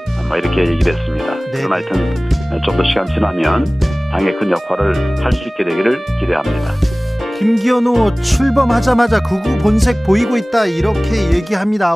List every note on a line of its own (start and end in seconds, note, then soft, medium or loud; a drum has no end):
0.06 0.27 A#1 loud
0.06 0.84 D5 loud
0.06 crash loud
0.43 0.64 A1 medium
0.43 0.59 C4 loud
0.43 0.59 D4 medium
0.43 0.57 F4 medium
0.43 0.59 F4 medium
0.43 0.58 A4 medium
0.43 0.59 A4 loud
0.43 0.58 D5 loud
0.43 closed hi-hat medium
0.65 0.81 G1 medium
0.65 closed hi-hat medium
0.81 1.16 A1 loud
0.81 1.58 C5 loud
0.81 kick loud
0.81 snare loud
0.81 closed hi-hat loud
1.19 1.34 C4 medium
1.19 1.34 D4 medium
1.19 1.32 F4 medium
1.19 1.35 F4 medium
1.19 1.33 A4 loud
1.19 1.35 A4 medium
1.19 1.33 D5 loud
1.19 open hi-hat medium
1.41 closed hi-hat soft
1.56 2.18 A#4 loud
1.56 closed hi-hat loud
1.94 2.29 A#1 medium
1.94 2.09 C4 medium
1.94 2.09 D4 medium
1.94 2.08 F4 medium
1.94 2.09 F4 medium
1.94 2.08 A4 medium
1.94 2.10 A4 medium
1.94 2.08 D5 loud
1.94 closed hi-hat medium
2.16 2.34 F4 loud
2.16 closed hi-hat medium
2.31 2.66 D2 loud
2.31 2.70 F5 loud
2.31 kick loud
2.31 snare loud
2.31 closed hi-hat loud
2.69 2.90 A#1 medium
2.69 2.84 C4 loud
2.69 2.84 D4 medium
2.69 2.83 F4 medium
2.69 2.85 F4 medium
2.69 2.83 A4 medium
2.69 2.85 A4 loud
2.69 2.83 D5 medium
2.69 3.09 F5 loud
2.69 closed hi-hat medium
2.91 closed hi-hat medium
3.07 3.28 D#2 loud
3.07 3.57 D#5 loud
3.07 closed hi-hat medium
3.44 3.65 D2 medium
3.44 3.60 D4 loud
3.44 3.60 F4 medium
3.44 3.58 G4 medium
3.44 3.60 G4 medium
3.44 3.58 A#4 medium
3.44 3.60 A#4 loud
3.44 3.58 D5 loud
3.44 closed hi-hat medium
3.66 3.81 C2 loud
3.66 closed hi-hat medium
3.81 4.17 D2 medium
3.81 4.17 D5 loud
3.81 kick loud
3.81 snare loud
3.81 closed hi-hat loud
4.19 4.35 D4 medium
4.19 4.35 F4 medium
4.19 4.33 G4 medium
4.19 4.35 G4 medium
4.19 4.33 A#4 medium
4.19 4.35 A#4 loud
4.19 4.33 D5 medium
4.19 4.60 D5 loud
4.19 closed hi-hat medium
4.41 closed hi-hat medium
4.56 5.32 D#5 loud
4.56 closed hi-hat loud
4.80 4.94 D2 medium
4.94 5.30 C2 loud
4.94 5.10 D4 medium
4.94 5.10 F4 medium
4.94 5.08 G4 medium
4.94 5.10 G4 medium
4.94 5.08 A#4 loud
4.94 5.10 A#4 loud
4.94 5.08 D5 loud
4.94 closed hi-hat medium
5.16 5.28 D4 medium
5.16 5.28 F4 medium
5.16 5.28 G4 medium
5.16 5.28 A#4 medium
5.16 closed hi-hat medium
5.31 5.67 D#5 loud
5.31 kick loud
5.31 snare loud
5.31 closed hi-hat loud
5.69 5.85 D4 medium
5.69 5.85 F4 loud
5.69 5.83 G4 medium
5.69 5.85 G4 medium
5.69 5.83 A#4 medium
5.69 5.85 A#4 loud
5.69 6.49 D5 loud
5.69 5.84 D5 medium
5.69 closed hi-hat medium
5.91 closed hi-hat medium
6.07 6.28 A#1 loud
6.07 closed hi-hat medium
6.44 6.65 A1 medium
6.44 6.60 D4 loud
6.44 6.58 F4 medium
6.44 6.60 F4 loud
6.44 6.58 A4 loud
6.44 6.60 A4 medium
6.44 6.60 C5 loud
6.44 6.58 D5 loud
6.44 6.58 D#5 medium
6.44 closed hi-hat medium
6.57 6.70 D5 loud
6.66 6.81 G1 medium
6.66 6.77 C5 medium
6.66 closed hi-hat medium
6.76 6.84 D5 medium
6.82 7.17 A1 loud
6.82 7.21 C5 loud
6.82 kick loud
6.82 snare loud
6.82 closed hi-hat loud
7.19 7.35 D4 loud
7.19 7.33 F4 medium
7.19 7.35 F4 medium
7.19 7.33 A4 medium
7.19 7.35 A4 medium
7.19 7.88 A#4 loud
7.19 7.35 C5 loud
7.19 7.33 D5 medium
7.19 closed hi-hat medium
7.42 closed hi-hat soft
7.57 closed hi-hat loud
7.94 8.30 A#1 medium
7.94 8.10 D4 medium
7.94 8.08 F4 medium
7.94 8.10 F4 medium
7.94 8.08 A4 medium
7.94 8.10 A4 medium
7.94 8.10 C5 loud
7.94 8.08 D5 loud
7.94 closed hi-hat medium
8.16 8.34 F4 loud
8.16 closed hi-hat medium
8.32 8.67 D2 loud
8.32 9.09 F5 loud
8.32 kick loud
8.32 snare loud
8.32 closed hi-hat loud
8.69 8.90 A#1 medium
8.69 8.85 D4 loud
8.69 8.83 F4 medium
8.69 8.85 F4 medium
8.69 8.83 A4 medium
8.69 8.85 A4 medium
8.69 8.85 C5 loud
8.69 8.84 D5 medium
8.69 closed hi-hat medium
8.92 closed hi-hat medium
9.07 9.28 D#2 medium
9.07 9.47 D#5 loud
9.07 closed hi-hat medium
9.44 9.66 D2 medium
9.44 9.60 D4 loud
9.44 9.58 D#4 medium
9.44 9.60 F4 medium
9.44 9.58 G4 medium
9.44 9.60 G4 medium
9.44 9.60 A#4 loud
9.44 9.59 D5 medium
9.44 9.84 D5 loud
9.44 closed hi-hat medium
9.67 9.81 C2 loud
9.67 closed hi-hat medium
9.82 10.17 D2 medium
9.82 10.56 C5 loud
9.82 kick loud
9.82 snare loud
9.82 closed hi-hat loud
10.19 10.35 D4 medium
10.19 10.33 D#4 medium
10.19 10.35 F4 medium
10.19 10.33 G4 medium
10.19 10.35 G4 medium
10.19 10.35 A#4 loud
10.19 10.34 D5 medium
10.19 closed hi-hat medium
10.42 closed hi-hat soft
10.57 11.13 A#4 loud
10.57 closed hi-hat loud
10.80 10.94 D2 medium
10.94 11.30 C2 medium
10.94 11.10 D4 loud
10.94 11.08 D#4 medium
10.94 11.10 F4 medium
10.94 11.09 G4 medium
10.94 11.10 G4 medium
10.94 11.10 A#4 medium
10.94 11.09 D5 loud
10.94 closed hi-hat medium
11.17 11.28 D4 medium
11.17 11.28 F4 medium
11.17 11.28 G4 medium
11.17 11.28 A#4 medium
11.17 11.34 D5 loud
11.17 closed hi-hat medium
11.32 11.64 D#5 loud
11.32 kick loud
11.32 snare loud
11.32 closed hi-hat loud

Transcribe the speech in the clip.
뭐 이렇게 얘기를 했습니다. 네, 그러나 네. 하여튼 좀 더 시간 지나면 네. 당의 큰 역할을 할 수 있게 되기를 기대합니다. 김기현호 출범하자마자 극우 본색 보이고 있다 이렇게 얘기합니다.